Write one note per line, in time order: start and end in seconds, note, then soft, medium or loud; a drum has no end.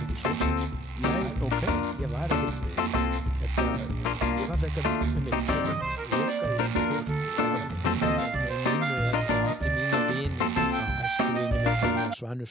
0.09 0.34 F2 medium
0.09 bombo low medium
0.09 long guiro medium
0.25 0.30 C4 medium
0.25 0.30 F4 medium
0.25 0.31 A4 medium
0.25 bombo rim medium
0.25 high conga medium
0.40 0.66 D2 medium
0.40 0.63 C4 medium
0.40 0.63 F4 medium
0.40 0.63 A4 medium
0.40 bombo low medium
0.40 bombo rim medium
0.40 high conga medium
0.40 short guiro medium
0.57 short guiro medium
0.72 1.11 C2 medium
0.72 bombo low medium
0.72 long guiro medium
1.04 1.21 C4 medium
1.04 1.21 D#4 medium
1.04 1.21 G4 medium
1.04 bombo rim medium
1.04 high conga medium
1.04 short guiro medium
1.20 1.33 C2 medium
1.20 short guiro medium
1.36 1.61 A#1 medium
1.36 bombo low medium
1.36 long guiro medium
1.51 1.57 D4 medium
1.51 1.57 F4 medium
1.51 1.58 A#4 medium
1.67 1.93 F2 medium
1.67 1.90 D4 medium
1.67 1.90 F4 medium
1.67 1.90 A#4 medium
1.67 bombo low medium
1.67 bombo rim medium
1.67 high conga medium
1.67 short guiro medium
1.83 short guiro medium
1.99 2.37 D2 medium
1.99 bombo low medium
1.99 long guiro medium
2.31 2.48 D4 medium
2.31 2.48 F4 medium
2.31 2.48 A4 medium
2.31 bombo rim medium
2.31 high conga medium
2.31 short guiro medium
2.47 2.60 C2 medium
2.47 short guiro medium
2.62 2.88 F2 medium
2.62 bombo low medium
2.62 long guiro medium
2.78 2.84 C4 medium
2.78 2.84 F4 medium
2.78 2.85 A4 medium
2.78 bombo rim medium
2.78 high conga medium
2.94 3.20 C2 medium
2.94 3.17 C4 medium
2.94 3.17 F4 medium
2.94 3.17 A4 medium
2.94 bombo low medium
2.94 bombo rim medium
2.94 high conga medium
2.94 short guiro medium
3.11 short guiro medium
3.26 3.64 C2 medium
3.26 bombo low medium
3.26 long guiro medium
3.58 3.75 C4 medium
3.58 3.75 D#4 medium
3.58 3.75 G4 medium
3.58 bombo rim medium
3.58 high conga medium
3.58 short guiro medium
3.74 3.86 C2 medium
3.74 short guiro medium
3.89 4.15 A#1 loud
3.89 bombo low medium
3.89 long guiro medium
4.05 4.11 A#3 medium
4.05 4.11 D4 medium
4.05 4.11 F4 medium
4.21 4.47 C2 medium
4.21 4.44 A#3 medium
4.21 4.44 D4 medium
4.21 4.44 F4 medium
4.21 bombo low medium
4.21 bombo rim medium
4.21 high conga medium
4.21 short guiro medium
4.38 short guiro medium
4.53 4.91 D2 medium
4.53 bombo low medium
4.53 long guiro medium
4.85 5.02 A3 medium
4.85 5.02 D4 medium
4.85 5.02 F4 medium
4.85 bombo rim medium
4.85 high conga medium
4.85 short guiro medium
5.01 5.13 D2 medium
5.01 high conga medium
5.01 short guiro medium
5.16 5.42 C2 medium
5.16 bombo low medium
5.16 long guiro medium
5.32 5.38 C4 medium
5.32 5.38 D#4 medium
5.32 5.38 G4 medium
5.32 bombo rim medium
5.32 high conga medium
5.48 5.74 G2 medium
5.48 5.71 C4 medium
5.48 5.71 D#4 medium
5.48 5.71 G4 medium
5.48 5.64 D5 medium
5.48 bombo low medium
5.48 bombo rim medium
5.48 low conga medium
5.48 short guiro medium
5.64 5.81 D#5 medium
5.64 low conga medium
5.64 short guiro medium
5.80 5.93 C2 medium
5.80 5.95 C5 loud
5.80 long guiro medium
5.97 6.04 A#4 medium
6.12 6.29 C4 medium
6.12 6.29 D#4 medium
6.12 6.29 G4 medium
6.12 6.28 C5 medium
6.12 high conga medium
6.12 short guiro medium
6.28 6.57 D5 medium
6.28 short guiro medium
6.43 6.69 A#1 loud
6.43 long guiro medium
6.59 6.65 D4 medium
6.59 6.65 F4 medium
6.59 6.65 A#4 medium
6.59 6.66 C5 medium
6.59 high conga medium
6.75 6.88 F2 loud
6.75 6.98 D4 medium
6.75 6.98 F4 medium
6.75 6.98 A#4 medium
6.75 6.91 A#4 medium
6.75 high conga medium
6.75 short guiro medium
6.91 6.99 A#4 medium
6.91 short guiro medium
7.06 7.19 D2 loud
7.06 7.67 A4 medium
7.06 long guiro medium
7.38 7.55 D4 medium
7.38 7.55 F4 medium
7.38 7.56 A4 medium
7.38 high conga medium
7.38 short guiro medium
7.55 short guiro medium
7.70 7.95 F2 loud
7.70 long guiro medium
7.86 7.91 C4 medium
7.86 7.92 F4 medium
7.86 7.92 A4 medium
7.86 high conga medium
8.01 8.15 D2 medium
8.01 8.24 C4 medium
8.01 8.24 F4 medium
8.01 8.24 A4 medium
8.01 8.17 D#5 medium
8.01 high conga medium
8.01 low conga medium
8.01 short guiro medium
8.18 8.34 F5 medium
8.18 short guiro medium
8.33 8.46 C2 medium
8.33 8.48 D5 medium
8.33 long guiro medium
8.49 8.64 C5 medium
8.65 8.82 C4 medium
8.65 8.82 D#4 medium
8.65 8.82 G4 medium
8.65 8.72 D5 medium
8.65 high conga medium
8.65 short guiro medium
8.81 9.11 F5 loud
8.81 short guiro medium
8.97 9.23 A#1 loud
8.97 long guiro medium
9.13 9.19 D4 medium
9.13 9.19 F4 medium
9.13 9.19 A#4 medium
9.13 9.29 D#5 medium
9.29 9.42 A1 medium
9.29 9.51 D4 medium
9.29 9.51 F4 medium
9.29 9.52 A#4 medium
9.29 9.45 D5 medium
9.29 high conga medium
9.29 short guiro medium
9.45 9.53 D#5 medium
9.45 short guiro medium
9.60 9.73 D2 medium
9.60 10.20 D5 medium
9.60 long guiro medium
9.93 10.09 D4 medium
9.93 10.09 F4 medium
9.93 10.10 A4 medium
9.93 high conga medium
9.93 short guiro medium
10.08 low conga medium
10.08 short guiro medium
10.24 10.50 F2 loud
10.24 long guiro medium
10.40 10.46 C4 medium
10.40 10.46 F4 medium
10.40 10.46 A4 medium
10.40 high conga medium
10.56 10.69 C2 medium
10.56 10.78 C4 medium
10.56 10.78 F4 medium
10.56 10.78 A4 medium
10.56 10.70 A5 medium
10.56 high conga medium
10.56 low conga medium
10.56 short guiro medium
10.72 11.01 G5 medium
10.72 short guiro medium
10.87 11.00 C2 medium
10.87 bombo low medium
10.87 long guiro medium
11.03 11.33 G5 loud
11.19 11.36 C4 medium
11.19 11.36 D#4 medium
11.19 11.36 G4 medium
11.19 bombo rim medium
11.19 high conga medium
11.19 short guiro medium
11.35 11.50 D#5 medium
11.35 short guiro medium
11.51 11.76 A#1 loud
11.51 11.67 D5 medium
11.51 bombo low medium
11.51 long guiro medium
11.66 11.72 D4 medium
11.66 11.72 F4 medium
11.66 11.73 A#4 medium
11.66 11.96 F5 medium
11.82 11.96 F2 medium
11.82 12.05 D4 medium
11.82 12.05 F4 medium
11.82 12.06 A#4 medium
11.82 bombo rim medium
11.82 high conga medium
11.82 short guiro medium
11.96 12.04 G5 medium
11.96 short guiro medium
12.11 12.14 F5 loud